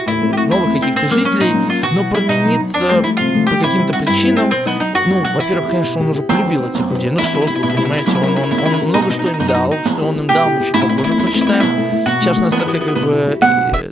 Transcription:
0.06 A2 E4
0.22 A3 C4 E4
0.33 A3 C4 G4
0.37 E4 F#4
0.50 E2 E4
0.66 A3 C4 E4
0.80 A3 C4 E4
0.95 A#2 C4
1.10 F#3 A#3 C#4
1.24 F#3 A#3 C#4
1.40 A#2 D#4
1.53 F#3 A#3 C#4
1.67 F#3 A#3 C#4 F4
1.82 B2 F#4
1.98 F#3 B3 E4
2.13 F#3 B3 E4
2.28 B2 D#4
2.45 F#3 B3 D#4
2.59 F#3 B3 D#4
2.74 F2 D4
2.89 F3 G3 A3 C4
3.04 F3 G3 A3 E4
3.17 C3 F4
3.34 F3 G3 A3
3.47 F3 G3 A3 G4
3.64 C3 E4
3.79 G3 C4 E4
3.93 G3 C4 E4 F#4
4.07 G2 E4
4.23 G3 C4 E4
4.37 G3 C4 E4
4.51 B2 C4
4.65 F#3 B3 D#4
4.79 F#3 B3 D#4
4.93 F#2 F#4
5.10 F#3 B3 D#4
5.24 F#3 B3 D#4 F#4
5.39 E3 E4
5.53 B3 E4 G4
5.68 B3 E4 G4
5.83 B2
6.00 B3 E4 G4
6.14 B3 E4 G4
6.29 D#3 C4, riq
6.45 D#4 F#4 B4, riq
6.59 D#4 F#4 B4
6.74 F#2, riq
6.90 D#4 F#4 B4
7.04 B3 D#4 F#4
7.18 E3 E4, riq
7.26 E4
7.33 B3 E4 G4, riq
7.41 E4
7.47 B3 E4 G4
7.55 E4
7.63 B2 E4, riq
7.69 E4
7.77 B3 E4 G4
7.85 E4
7.93 B3 E4 G4
7.98 E4
8.06 F#3 E4, riq
8.15 E4
8.21 C#4 E4 F#4 A#4, riq
8.28 E4
8.36 C#4 E4 F#4 A#4
8.43 E4
8.51 C#3 E4, riq
8.58 E4
8.65 C#4 E4 F#4 A#4
8.74 E4
8.81 C#4 F#4 A#4
8.94 B2 D#4, riq
9.02 D#4
9.09 B3 D#4 F#4
9.19 D#4
9.25 B3 D#4 F#4
9.34 D#4
9.39 F#2 D#4, riq
9.48 D#4
9.54 B3 D#4 F#4
9.70 B3 D#4 F#4
9.86 E3, riq
10.01 B3 E4 G4, riq
10.15 B3 E4 G4
10.29 B2 G4, riq
10.45 B3 E4 G4
10.60 B3 E4 G4
10.74 A2 E4, riq
10.82 E4
10.89 A3 B3 C4 E4, riq
10.98 E4
11.03 A3 B3 C4 E4
11.11 E4
11.17 E2 E4, riq
11.27 E4
11.34 A3 B3 C4 E4
11.41 E4
11.47 A3 B3 C4 E4
11.53 F#4
11.60 B2 E4, riq
11.77 A3 B3 E4, riq
11.92 A3 B3 E4
12.06 B2 F#4, riq
12.21 A3 B3 D#4
12.36 A3 B3 D#4
12.50 E3 B3, riq
12.59 B3
12.66 B3 E4 F#4 G4, riq
12.74 B3
12.81 B3 E4 F#4 G4
12.88 B3
12.95 B2 B3, riq
13.12 E4 F#4 G4
13.26 E4 F#4 G4
13.42 B2 F#5, riq
13.56 D4 F#4 B4
13.72 D4 F#4 B4 E5, riq

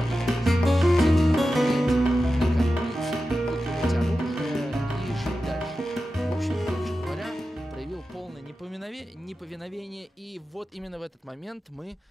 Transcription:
Already playing: A#1
0.11 F3 F4, high conga
0.28 high bongo, high conga, high timbale, low timbale, short guiro
0.46 F2 A#3 A#4, high bongo, high conga, high timbale, short guiro
0.63 C#4, high bongo, high conga, long guiro
0.81 F3 F4, high bongo, high conga, high timbale
0.98 E2 A#3 D#4 A#4, high bongo, low bongo, high conga, high timbale, low timbale, short guiro
1.16 high bongo, high conga, short guiro
1.34 B2 B3 C#4, high bongo, high timbale, long guiro
1.52 D3 B3 D4, high bongo, high conga, high timbale
1.70 high bongo, high conga, low timbale, short guiro
1.87 B1 B2 B3, high bongo, high timbale, short guiro
2.05 high bongo, high conga, high timbale, long guiro
2.23 C#2 E3 E4, high bongo, high conga
2.41 D#2, high bongo, low bongo, high conga, high timbale, low timbale, short guiro
2.59 A#2 A#3, high conga, short guiro
2.77 high bongo, high conga, high timbale, long guiro
2.95 D#3 D#4, high conga
3.13 high bongo, high conga, high timbale, low timbale, short guiro
3.30 A#1 A#3 A#4, high bongo, high timbale, short guiro
3.48 high bongo, high conga, long guiro
3.66 D#3 D#4, high bongo, high conga, high timbale
3.83 E2 A#3 A#4, high bongo, low bongo, high conga, high timbale, low timbale, short guiro
4.01 high bongo, high conga, short guiro
4.19 B2 B3, high bongo, high conga, high timbale, long guiro
4.37 D3 D4, high bongo, high conga, high timbale
4.55 high bongo, high conga, low timbale, short guiro
4.72 A1 C#3 C#4, high bongo, high timbale, short guiro
4.90 high bongo, high conga, high timbale, long guiro
5.08 A1 G3 G4, high bongo, high conga
5.25 B1, high bongo, low bongo, high conga, high timbale, low timbale, short guiro
5.43 D#3 D#4, low conga, short guiro
5.60 high bongo, high conga, high timbale, long guiro
5.78 A#3 A#4, high conga
5.96 high bongo, high conga, high timbale, low timbale, short guiro
6.14 F#2 B3 D#4 D#5, high bongo, high conga, high timbale, short guiro
6.32 D#4, high bongo, high conga, long guiro
6.50 A#3 G#4 A#4, high bongo, high conga, high timbale
6.67 F2 D#4 F#4 D#5, high bongo, low bongo, high conga, high timbale, low timbale, short guiro
6.85 high bongo, high conga, short guiro
7.03 D#3 D#4 F4, high bongo, high conga, high timbale, long guiro
7.21 A3 D#4 A4, high bongo, high conga, high timbale
7.38 high bongo, high conga, low timbale, short guiro
7.56 C2 D#3 D#4, high bongo, high timbale, short guiro
7.74 high bongo, high conga, high timbale, long guiro
7.91 C4 C5, high bongo, high conga
8.09 A#1, high bongo, low bongo, high conga, high timbale, low timbale, short guiro
8.28 A#2 A#3, high conga, short guiro
8.46 high bongo, high conga, high timbale, long guiro
8.63 F3 F4, high conga
8.81 high bongo, high conga, high timbale, low timbale, short guiro
8.99 F2 A#3 A#4, high bongo, high timbale, short guiro
9.16 C4, high bongo, high conga, long guiro
9.34 F3 C#4 F4, high bongo, high conga, high timbale
9.52 A#1 A#3 A#4, high bongo, low bongo, high conga, high timbale, low timbale, short guiro
9.70 C#4, high bongo, high conga, short guiro
9.88 A#2 A#3, high bongo, high timbale, long guiro
10.05 C#3 C#4, high bongo, high conga, high timbale
10.23 C4, high bongo, high conga, high timbale, short guiro
10.41 F2 A#2 A#3, high bongo, high timbale, short guiro
10.58 A#3, high bongo, high timbale, long guiro
10.76 F3 F4, high bongo, high conga
10.94 A#1, high bongo, low bongo, high conga, low timbale, short guiro
11.11 A#2 A#3, high conga, low timbale, short guiro

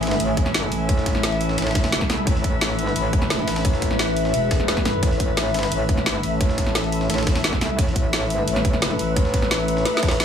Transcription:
Already playing: A1 A3 E4 A4 E5 G#5
0.03 snare, open hi-hat, ride
0.07 snare, ride
0.11 snare, ride
0.20 A1, closed hi-hat, ride
0.37 kick, closed hi-hat, ride
0.46 snare
0.54 snare, closed hi-hat, ride
0.63 ride
0.72 A1, open hi-hat, ride
0.84 B5
0.89 kick, closed hi-hat, ride
0.98 snare
1.06 kick, snare, closed hi-hat, ride
1.15 snare
1.23 snare, closed hi-hat, ride
1.32 ride
1.41 open hi-hat, ride
1.49 snare
1.58 A1, snare, closed hi-hat, ride
1.62 snare, ride
1.67 snare, ride
1.71 snare, ride
1.75 kick, snare, closed hi-hat, ride
1.84 snare, ride
1.92 snare, closed hi-hat, ride
2.01 kick, snare
2.10 C2, snare, open hi-hat, ride
2.27 A1 B4, kick, closed hi-hat, ride
2.36 snare
2.44 A1, kick, closed hi-hat, ride
2.61 snare, closed hi-hat, ride
2.70 snare
2.79 open hi-hat, ride
2.87 snare
2.96 A1, closed hi-hat, ride
3.13 kick, closed hi-hat, ride
3.22 snare
3.30 snare, closed hi-hat, ride
3.39 ride
3.48 A1, snare, open hi-hat, ride
3.56 snare, ride
3.65 kick, closed hi-hat, ride
3.73 snare
3.82 kick, snare, closed hi-hat, ride
3.91 snare
3.99 snare, closed hi-hat, ride
4.08 ride
4.17 open hi-hat, ride
4.25 snare
4.34 E1, closed hi-hat, ride
4.51 kick, snare, closed hi-hat, ride
4.60 snare
4.68 snare, closed hi-hat, ride
4.77 kick, snare, ride
4.85 snare, open hi-hat, ride
5.03 A1 A4, kick, closed hi-hat, ride
5.11 snare
5.20 A1, kick, closed hi-hat, ride
5.37 snare, closed hi-hat, ride
5.46 snare
5.54 snare, open hi-hat, ride
5.59 snare, ride
5.63 snare, ride
5.72 A1, closed hi-hat, ride
5.89 kick, closed hi-hat, ride
5.98 snare
6.06 snare, closed hi-hat, ride
6.15 ride
6.23 A1, open hi-hat, ride
6.41 kick, closed hi-hat, ride
6.49 snare
6.58 kick, snare, closed hi-hat, ride
6.67 snare
6.75 snare, closed hi-hat, ride
6.84 ride
6.92 open hi-hat, ride
7.01 snare
7.10 A1, snare, closed hi-hat, ride
7.14 snare, ride
7.18 snare, ride
7.23 snare, ride
7.27 kick, snare, closed hi-hat, ride
7.36 snare, ride
7.44 snare, closed hi-hat, ride
7.53 kick, snare
7.61 C2, snare, open hi-hat, ride
7.79 A1 B4, kick, closed hi-hat, ride
7.87 snare
7.96 A1, kick, closed hi-hat, ride
8.13 snare, closed hi-hat, ride
8.22 snare
8.30 open hi-hat, ride
8.47 A1, closed hi-hat, ride
8.56 snare
8.65 kick, closed hi-hat, ride
8.73 snare
8.82 snare, closed hi-hat, ride
8.91 ride
8.99 A1, open hi-hat, ride
9.16 kick, closed hi-hat, ride
9.25 snare
9.34 kick, snare, closed hi-hat, ride
9.42 snare
9.51 snare, closed hi-hat, ride
9.60 ride
9.68 open hi-hat, ride
9.77 snare
9.85 snare, closed hi-hat, ride
9.97 snare
10.03 A1, kick, snare, closed hi-hat, ride
10.08 snare
10.11 snare, ride
10.20 snare, closed hi-hat, ride

